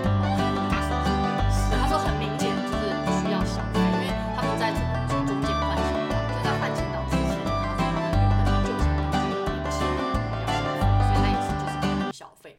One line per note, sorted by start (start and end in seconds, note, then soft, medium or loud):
0.00 0.69 G2 medium
0.00 0.23 D4 medium
0.04 0.52 G1 medium
0.04 0.54 G3 medium
0.23 0.69 D4 medium
0.23 0.38 G5 loud
0.37 0.55 D3 medium
0.37 0.56 G3 medium
0.37 0.48 B3 medium
0.37 0.56 B3 medium
0.37 0.48 G4 medium
0.37 0.71 G4 medium
0.37 0.54 G4 medium
0.37 0.48 D5 medium
0.37 0.58 E5 loud
0.37 0.49 G5 loud
0.55 1.03 G3 medium
0.55 0.72 B3 medium
0.55 0.71 G4 medium
0.55 0.72 D5 medium
0.70 1.20 D2 loud
0.70 1.03 D3 loud
0.70 1.20 G4 medium
0.70 0.90 D5 loud
0.90 1.22 B3 medium
0.90 1.05 D5 medium
1.05 1.37 D3 medium
1.05 1.38 G3 medium
1.05 1.15 B3 medium
1.05 1.38 B3 loud
1.05 1.40 D4 medium
1.05 1.15 G4 medium
1.05 1.39 G4 loud
1.05 1.16 D5 loud
1.05 1.25 G5 medium
1.05 1.16 G5 loud
1.23 1.40 B3 medium
1.23 1.39 D5 loud
1.38 1.87 G1 loud
1.38 2.03 G2 medium
1.38 1.71 G3 medium
1.56 2.05 D4 medium
1.56 2.08 G5 loud
1.71 1.90 D3 medium
1.71 1.90 G3 medium
1.71 2.21 G3 medium
1.71 1.82 B3 medium
1.71 1.90 B3 medium
1.71 1.82 G4 medium
1.71 1.89 G4 loud
1.71 1.83 D5 medium
1.71 1.83 G5 loud
1.90 2.07 B3 soft
1.90 2.06 G4 medium
1.90 2.37 G4 medium
2.06 2.55 D2 medium
2.06 2.37 D3 loud
2.06 2.38 D4 medium
2.06 2.24 D5 loud
2.24 2.56 G3 medium
2.24 2.40 E5 medium
2.39 2.57 D3 medium
2.39 2.58 G3 medium
2.39 2.50 B3 medium
2.39 2.57 B3 loud
2.39 2.74 D4 medium
2.39 2.50 G4 loud
2.39 2.55 G4 loud
2.39 3.39 D5 loud
2.39 2.50 D5 medium
2.39 2.50 G5 loud
2.56 2.73 G3 medium
2.56 2.73 B3 medium
2.56 2.72 G4 medium
2.72 3.21 D2 medium
2.72 3.37 D3 medium
2.72 3.25 A3 medium
2.91 3.06 D4 medium
3.06 3.39 F#3 medium
3.06 3.39 A3 medium
3.06 3.17 A3 medium
3.06 3.40 D4 medium
3.06 3.17 E4 medium
3.06 3.40 E4 medium
3.06 3.40 F#4 medium
3.06 3.17 D5 loud
3.06 3.17 F#5 loud
3.25 4.09 A3 medium
3.40 3.89 A1 medium
3.40 4.05 A2 medium
3.40 3.58 D4 medium
3.59 3.74 D4 medium
3.74 3.92 F#3 medium
3.74 3.84 A3 medium
3.74 3.92 A3 medium
3.74 3.92 D4 medium
3.74 3.85 E4 medium
3.74 3.93 E4 medium
3.74 3.91 F#4 medium
3.74 3.85 D5 loud
3.74 3.85 F#5 loud
3.74 4.10 A5 loud
3.92 4.09 D4 medium
3.92 4.09 E4 medium
3.92 4.08 F#4 medium
4.08 4.56 A1 medium
4.08 4.73 A2 medium
4.08 4.60 A3 medium
4.08 4.26 E5 loud
4.27 4.45 A5 medium
4.41 4.74 E3 medium
4.41 4.52 A3 medium
4.41 4.75 A3 medium
4.41 4.75 C#4 medium
4.41 4.76 E4 medium
4.41 4.52 E4 medium
4.41 4.75 E4 medium
4.41 4.52 C#5 medium
4.41 4.60 G5 medium
4.41 4.53 A5 loud
4.60 5.07 A3 medium
4.60 4.93 A5 loud
4.75 5.24 E1 loud
4.75 5.08 B2 medium
4.75 5.09 E4 medium
4.94 5.27 G4 medium
5.10 5.42 C#3 medium
5.10 5.19 A3 medium
5.10 5.44 E4 medium
5.10 5.20 E4 loud
5.10 5.20 C#5 loud
5.10 5.20 A5 loud
5.28 5.44 G4 medium
5.42 5.91 D2 loud
5.42 5.75 D3 medium
5.42 5.92 A3 medium
5.42 5.63 D6 loud
5.62 5.76 D4 medium
5.62 5.79 B5 loud
5.77 6.09 D3 medium
5.77 5.87 A3 medium
5.77 6.09 A3 medium
5.77 6.09 D4 medium
5.77 6.10 D4 medium
5.77 5.87 F#4 medium
5.77 6.10 F#4 medium
5.77 5.87 D5 medium
5.77 5.88 F#5 loud
5.77 5.95 A5 medium
5.95 6.41 A3 medium
5.95 6.12 E5 medium
6.10 6.58 A1 medium
6.10 6.75 A2 medium
6.10 6.28 D4 medium
6.10 6.30 D5 loud
6.28 6.43 D4 medium
6.28 6.45 B4 loud
6.43 6.76 D3 medium
6.43 6.76 A3 medium
6.43 6.54 A3 loud
6.43 6.61 D4 medium
6.43 6.77 D4 loud
6.43 6.54 F#4 loud
6.43 6.77 F#4 medium
6.43 6.64 A4 loud
6.43 6.55 D5 loud
6.43 6.54 F#5 loud
6.62 6.78 D4 medium
6.62 6.79 E4 medium
6.78 7.26 C2 loud
6.78 7.42 C3 medium
6.78 6.97 D4 medium
6.78 7.26 E4 medium
6.95 7.28 E4 loud
7.11 7.29 E3 medium
7.11 7.60 E3 medium
7.11 7.29 G3 medium
7.11 7.21 C4 medium
7.11 7.29 C4 medium
7.11 7.22 E4 medium
7.11 7.29 E4 medium
7.11 7.22 C5 loud
7.11 7.22 G5 loud
7.30 7.76 G3 medium
7.30 7.46 C4 soft
7.30 7.45 E4 medium
7.45 7.93 G1 medium
7.45 8.10 G2 medium
7.45 7.94 E4 medium
7.45 7.64 D6 loud
7.63 8.10 G4 medium
7.63 7.78 C6 loud
7.78 8.11 E3 medium
7.78 8.11 G3 medium
7.78 7.88 C4 medium
7.78 8.13 C4 medium
7.78 8.12 C4 medium
7.78 7.89 E4 loud
7.78 8.12 E4 loud
7.78 7.89 C5 loud
7.78 7.89 G5 loud
7.78 7.97 B5 medium
7.96 8.12 E4 medium
7.96 8.12 A5 loud
8.12 8.60 G1 loud
8.12 8.77 G2 medium
8.12 8.46 G3 medium
8.12 8.32 G5 loud
8.30 8.80 D4 medium
8.30 8.45 E5 medium
8.45 8.63 D3 medium
8.45 8.64 G3 medium
8.45 8.95 G3 medium
8.45 8.56 B3 medium
8.45 8.64 B3 medium
8.45 8.56 G4 loud
8.45 8.62 G4 medium
8.45 8.65 D5 medium
8.45 8.56 D5 medium
8.45 8.56 G5 loud
8.63 8.80 B3 soft
8.63 8.79 G4 medium
8.63 9.11 G4 medium
8.63 8.81 B4 medium
8.79 9.28 D2 loud
8.79 9.11 D3 loud
8.79 9.13 D4 medium
8.79 8.99 A4 loud
8.97 9.31 G3 medium
8.97 9.12 G4 loud
9.12 9.30 D3 medium
9.12 9.30 G3 medium
9.12 9.23 B3 loud
9.12 9.31 B3 medium
9.12 9.65 D4 medium
9.12 9.46 G4 loud
9.12 9.23 G4 loud
9.12 9.29 G4 loud
9.12 9.23 D5 loud
9.12 9.23 G5 loud
9.30 9.46 G3 medium
9.30 9.47 B3 medium
9.30 9.46 G4 medium
9.46 9.95 D2 medium
9.46 9.78 D3 medium
9.46 9.80 A3 medium
9.64 9.99 D4 medium
9.64 10.00 C6 loud
9.80 9.97 D3 medium
9.80 9.98 A3 medium
9.80 10.29 A3 medium
9.80 9.90 C4 medium
9.80 9.98 C4 medium
9.80 9.90 F#4 medium
9.80 9.96 F#4 loud
9.80 9.90 D5 loud
9.80 9.91 A5 loud
9.97 10.14 C4 soft
9.97 10.15 D4 medium
9.97 10.13 F#4 medium
9.97 10.16 D6 medium
10.14 10.62 A1 medium
10.14 10.78 A2 medium
10.14 10.48 D4 medium
10.14 10.32 C6 loud
10.33 10.79 A3 medium
10.33 10.47 F5 loud
10.47 10.79 D3 medium
10.47 10.80 A3 medium
10.47 10.57 C4 loud
10.47 10.80 C4 loud
10.47 11.15 D4 medium
10.47 10.57 F#4 loud
10.47 10.81 F#4 medium
10.47 10.58 D5 loud
10.47 10.65 F5 loud
10.47 10.58 A5 loud
10.66 10.81 C4 medium
10.66 10.83 D5 loud
10.81 11.29 G1 loud
10.81 11.45 G2 loud
10.81 11.29 G3 medium
10.81 11.79 G5 loud
11.00 11.46 B3 medium
11.15 11.32 D3 medium
11.15 11.33 G3 loud
11.15 11.24 B3 medium
11.15 11.33 B3 medium
11.15 11.48 D4 medium
11.15 11.24 G4 medium
11.15 11.32 G4 medium
11.15 11.25 D5 medium
11.15 11.25 G5 medium
11.33 11.79 G3 medium
11.33 11.49 B3 soft
11.33 11.48 G4 medium
11.49 11.96 D2 loud
11.49 11.81 D3 medium
11.49 11.82 D4 medium
11.67 11.99 G4 medium
11.82 11.99 D3 medium
11.82 12.00 G3 medium
11.82 11.92 B3 loud
11.82 12.00 B3 medium
11.82 12.11 D4 medium
11.82 11.92 G4 loud
11.82 11.98 G4 loud
11.82 11.92 D5 loud
11.82 11.92 G5 loud
11.99 12.11 B3 soft
11.99 12.11 G4 medium